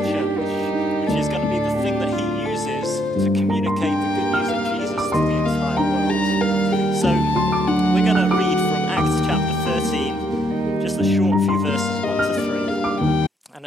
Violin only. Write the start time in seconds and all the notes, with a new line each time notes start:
0.05 G4
0.39 G4
1.07 A4
1.77 G4
2.12 F4
2.46 A4
2.83 C5
3.82 G5
4.48 F5
4.82 D5
5.14 D#5
5.46 F5
5.77 G5
6.10 A#5
6.41 F5
6.72 G5
7.04 A5
7.68 F#5
8.32 F#5
8.97 G5
11.68 F5
12.04 D#5
12.37 D5
12.68 F5
13.00 G5